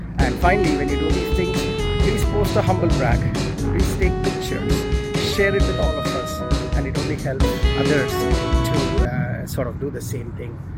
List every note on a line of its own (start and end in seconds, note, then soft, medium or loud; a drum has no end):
0.19 0.38 A1 medium
0.19 0.54 E3 medium
0.19 0.54 B3 medium
0.19 0.54 C#4 medium
0.19 0.55 A4 medium
0.19 kick loud
0.19 snare loud
0.19 closed hi-hat medium
0.42 0.61 B1 medium
0.42 0.91 F#4 medium
0.42 kick medium
0.42 closed hi-hat medium
0.64 finger snap loud
0.64 snare medium
0.64 closed hi-hat medium
0.76 muted upright bass stroke soft
0.87 1.06 C#2 medium
0.87 0.93 C#4 soft
0.87 1.13 G#4 medium
0.87 0.93 A4 soft
0.87 closed hi-hat medium
0.99 1.44 E3 medium
0.99 1.44 B3 medium
0.99 1.44 C#4 medium
0.99 1.05 G#4 medium
1.06 1.29 A1 medium
1.06 1.48 A4 medium
1.10 1.80 A4 loud
1.10 kick medium
1.10 snare loud
1.10 closed hi-hat medium
1.32 1.51 B1 medium
1.32 kick medium
1.32 closed hi-hat medium
1.44 closed hi-hat soft
1.54 1.74 F#1 medium
1.54 finger snap loud
1.54 snare loud
1.54 closed hi-hat medium
1.77 1.96 F1 medium
1.77 2.25 G#4 loud
1.77 closed hi-hat medium
1.99 2.19 E1 medium
1.99 2.33 E3 medium
1.99 2.34 G#3 medium
1.99 2.34 B3 medium
1.99 2.05 F#4 medium
1.99 kick loud
1.99 snare loud
1.99 closed hi-hat medium
2.05 2.37 G#4 medium
2.22 2.41 F#1 medium
2.22 3.58 E4 medium
2.22 kick medium
2.22 closed hi-hat medium
2.45 finger snap loud
2.45 snare medium
2.45 closed hi-hat medium
2.56 muted upright bass stroke soft
2.67 2.90 G#1 medium
2.67 2.73 B3 soft
2.67 2.73 G#4 soft
2.67 closed hi-hat medium
2.78 3.24 E3 medium
2.78 3.24 G#3 medium
2.78 3.24 B3 medium
2.78 3.24 D#5 medium
2.90 3.09 E1 medium
2.90 kick medium
2.90 snare loud
2.90 closed hi-hat medium
3.12 3.31 F#1 medium
3.12 kick medium
3.12 snare soft
3.12 closed hi-hat medium
3.34 3.54 G1 medium
3.34 finger snap loud
3.34 snare loud
3.34 closed hi-hat medium
3.57 3.96 F#1 loud
3.57 4.29 F#3 medium
3.57 4.30 A3 medium
3.57 4.29 C#4 medium
3.57 3.63 F#4 medium
3.57 closed hi-hat medium
3.64 4.33 G#4 loud
3.79 kick loud
3.79 snare loud
3.79 closed hi-hat medium
3.90 closed hi-hat medium
4.02 4.21 F#1 medium
4.02 4.50 F#4 medium
4.02 kick loud
4.02 closed hi-hat medium
4.24 finger snap loud
4.24 snare medium
4.24 closed hi-hat medium
4.36 muted upright bass stroke soft
4.46 4.66 G#1 medium
4.46 4.53 C#4 soft
4.46 5.16 G#4 medium
4.46 4.54 G#4 soft
4.46 closed hi-hat medium
4.58 5.04 F#3 medium
4.58 5.04 A3 medium
4.58 5.05 C#4 medium
4.58 4.65 F#4 medium
4.65 5.08 G#4 medium
4.65 closed hi-hat medium
4.70 4.89 A1 medium
4.70 kick medium
4.70 snare loud
4.92 5.11 F#1 medium
4.92 kick medium
4.92 snare soft
4.92 closed hi-hat medium
5.03 closed hi-hat soft
5.14 5.34 C#2 medium
5.14 5.34 G#4 medium
5.14 finger snap loud
5.14 snare loud
5.14 closed hi-hat medium
5.33 5.40 D5 medium
5.33 closed hi-hat medium
5.37 5.57 C2 medium
5.37 6.96 D#5 loud
5.59 5.79 B1 medium
5.59 5.94 F#3 medium
5.59 5.95 B3 medium
5.59 5.95 D#4 medium
5.59 5.66 A#4 medium
5.59 kick loud
5.59 snare loud
5.59 closed hi-hat medium
5.67 5.98 B4 medium
5.82 6.02 C#2 medium
5.82 kick medium
5.82 closed hi-hat medium
6.05 finger snap loud
6.05 snare loud
6.05 closed hi-hat medium
6.17 muted upright bass stroke soft
6.27 6.47 D#2 medium
6.27 6.34 D#4 medium
6.27 6.35 B4 medium
6.27 closed hi-hat medium
6.39 6.85 F#3 medium
6.39 6.85 B3 medium
6.39 6.85 D#4 medium
6.39 6.85 B4 loud
6.51 6.70 B1 medium
6.51 kick medium
6.51 snare loud
6.51 closed hi-hat medium
6.72 6.96 C#2 medium
6.72 kick medium
6.72 snare soft
6.72 closed hi-hat medium
6.95 7.15 B1 medium
6.95 finger snap loud
6.95 snare loud
6.95 closed hi-hat medium
7.18 7.37 A#1 medium
7.18 closed hi-hat medium
7.40 7.59 A1 loud
7.40 9.05 A3 loud
7.40 7.58 A3 medium
7.40 7.58 B3 medium
7.40 7.58 C#4 medium
7.40 7.58 E4 medium
7.40 7.59 B4 medium
7.40 7.53 B4 loud
7.40 9.05 E5 loud
7.40 9.05 C#6 loud
7.40 7.52 B6 loud
7.40 kick loud
7.40 snare loud
7.40 crash loud
7.62 7.82 B1 medium
7.62 8.12 G#4 loud
7.62 8.06 G#6 medium
7.62 kick medium
7.62 closed hi-hat medium
7.74 7.97 A3 medium
7.74 7.97 B3 medium
7.74 7.97 C#4 medium
7.74 7.97 E4 medium
7.74 7.97 G#4 medium
7.85 finger snap loud
7.85 snare loud
7.85 closed hi-hat medium
7.97 muted upright bass stroke soft
7.97 closed hi-hat medium
8.07 8.27 C#2 medium
8.07 8.34 F#4 loud
8.07 closed hi-hat medium
8.12 8.32 F#6 medium
8.18 8.64 A3 medium
8.18 8.65 B3 medium
8.18 8.65 C#4 medium
8.18 8.65 E4 medium
8.18 8.65 B4 medium
8.18 closed hi-hat soft
8.31 8.50 A1 medium
8.31 9.00 E4 loud
8.31 9.00 E6 medium
8.31 kick loud
8.31 snare loud
8.31 closed hi-hat medium
8.53 8.72 B1 loud
8.53 kick medium
8.53 closed hi-hat medium
8.74 8.94 F#1 medium
8.74 finger snap loud
8.74 snare loud
8.74 closed hi-hat medium
8.98 9.05 F1 medium
8.98 9.05 F#4 medium
8.98 9.05 F#6 medium
8.98 kick medium
8.98 closed hi-hat medium